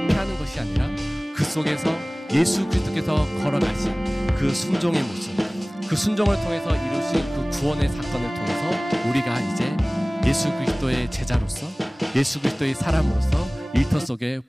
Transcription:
0.00 14.07 F3 medium
0.00 0.56 C4 loud
0.00 14.07 D4 medium
0.09 0.48 F1 medium
0.09 snare loud
0.09 open hi-hat medium
0.53 0.92 D1 medium
0.53 1.44 D4 loud
0.53 open hi-hat medium
0.76 kick loud
0.97 1.18 D1 medium
0.97 open hi-hat medium
1.41 2.34 C4 loud
1.41 snare soft
1.41 open hi-hat medium
1.65 snare soft
1.85 snare medium
1.85 open hi-hat medium
2.29 3.35 G3 medium
2.29 2.75 A#3 medium
2.29 3.36 F4 medium
2.29 3.35 A4 medium
2.29 open hi-hat medium
2.53 snare soft
2.73 5.80 C4 loud
2.73 kick loud
2.73 open hi-hat medium
3.17 kick medium
3.17 open hi-hat medium
3.40 6.23 G3 medium
3.40 6.24 A3 medium
3.40 6.24 F4 loud
3.61 4.01 F1 medium
3.61 snare loud
3.61 open hi-hat medium
3.85 snare soft
4.06 4.45 F1 medium
4.06 open hi-hat medium
4.29 kick loud
4.49 open hi-hat medium
4.73 snare soft
4.94 snare medium
4.94 open hi-hat medium
5.38 snare loud
5.38 open hi-hat medium
5.61 closed hi-hat soft
5.82 open hi-hat medium
6.26 6.47 D1 loud
6.26 6.68 E4 loud
6.26 kick loud
6.26 open hi-hat medium
6.70 7.18 E4 loud
6.70 kick medium
6.70 open hi-hat medium
6.93 7.14 F3 medium
6.93 7.14 D4 medium
6.93 7.15 E4 medium
6.93 closed hi-hat soft
7.14 7.54 F1 medium
7.14 7.60 D4 loud
7.14 snare loud
7.14 open hi-hat medium
7.58 7.98 D1 medium
7.58 8.06 D4 medium
7.58 open hi-hat medium
7.82 kick loud
8.02 8.24 D1 medium
8.02 9.83 F4 loud
8.02 open hi-hat medium
8.47 snare soft
8.47 open hi-hat medium
8.71 snare soft
8.90 snare loud
8.90 open hi-hat medium
9.35 10.42 F3 medium
9.35 10.41 G3 medium
9.35 10.41 A3 medium
9.35 open hi-hat medium
9.60 snare soft
9.79 11.13 E4 loud
9.79 kick loud
9.79 open hi-hat medium
10.23 kick medium
10.23 open hi-hat medium
10.67 11.07 F1 medium
10.67 snare loud
10.67 open hi-hat medium
10.92 snare soft
11.12 11.51 F1 medium
11.12 open hi-hat medium
11.34 kick loud
11.56 open hi-hat medium
11.79 snare soft
11.99 snare medium
11.99 open hi-hat medium
12.44 snare loud
12.44 open hi-hat medium
12.67 closed hi-hat soft
12.88 13.09 C2 medium
12.88 13.11 G3 medium
12.88 13.11 A3 medium
12.88 13.11 F4 medium
12.88 open hi-hat medium
13.12 13.30 C2 medium
13.32 13.53 D1 loud
13.32 kick loud
13.32 open hi-hat medium
13.76 kick medium
13.76 open hi-hat medium
13.99 14.07 F3 medium
13.99 14.07 D4 medium
13.99 14.07 E4 medium
13.99 closed hi-hat soft

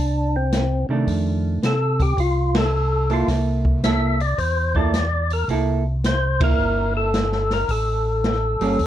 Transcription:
0.00 0.85 C2 medium
0.00 0.36 D4 medium
0.36 0.87 C4 medium
0.53 snare medium
0.53 closed hi-hat soft
0.89 1.06 C3 medium
0.89 1.60 D#3 medium
0.89 1.60 A3 medium
0.89 1.60 D4 medium
1.07 1.59 F2 medium
1.07 kick soft
1.07 open hi-hat soft
1.62 2.14 C3 medium
1.62 2.02 A4 medium
1.62 snare medium
1.62 closed hi-hat medium
1.99 2.20 G4 medium
1.99 kick soft
1.99 open hi-hat soft
2.17 3.24 C2 medium
2.17 2.57 F4 medium
2.17 kick soft
2.17 open hi-hat soft
2.55 3.12 A4 medium
2.55 snare medium
2.55 ride medium
3.10 3.80 A#3 medium
3.10 3.80 E4 medium
3.10 3.29 F4 medium
3.10 3.80 A4 medium
3.10 open hi-hat soft
3.27 4.34 C2 medium
3.27 kick soft
3.27 snare soft
3.27 open hi-hat soft
3.65 kick medium
3.83 4.17 A#3 medium
3.83 4.17 E4 medium
3.83 4.17 A4 medium
3.83 4.21 E5 medium
3.83 snare medium
3.83 closed hi-hat medium
4.20 4.39 D5 medium
4.20 open hi-hat soft
4.38 5.45 E2 medium
4.38 4.76 C5 medium
4.38 kick soft
4.38 open hi-hat soft
4.75 4.92 A#3 medium
4.75 4.92 E4 medium
4.75 4.93 A4 medium
4.75 5.32 D5 medium
4.75 kick soft
4.94 snare medium
4.94 closed hi-hat soft
5.30 5.49 A#4 medium
5.30 open hi-hat soft
5.48 6.55 C2 medium
5.48 5.82 A#3 medium
5.48 5.83 E4 medium
5.48 5.83 A4 medium
5.48 kick soft
5.48 open hi-hat soft
6.04 6.43 C5 medium
6.04 snare medium
6.04 closed hi-hat soft
6.41 7.10 A#3 medium
6.41 7.11 E4 medium
6.41 6.93 A#4 medium
6.41 kick medium
6.41 ride medium
6.59 7.65 G1 medium
6.97 7.53 A4 medium
7.14 snare medium
7.14 closed hi-hat soft
7.32 snare soft
7.51 7.71 A#4 medium
7.51 snare soft
7.51 open hi-hat soft
7.69 8.57 A1 medium
7.69 8.86 A4 medium
7.69 kick soft
7.69 open hi-hat soft
8.24 snare medium
8.24 closed hi-hat soft
8.60 8.77 G1 medium
8.60 8.78 G3 medium
8.60 8.78 A#3 medium
8.60 8.78 C#4 medium
8.60 open hi-hat soft
8.79 8.86 E2 medium
8.79 kick soft
8.79 open hi-hat soft

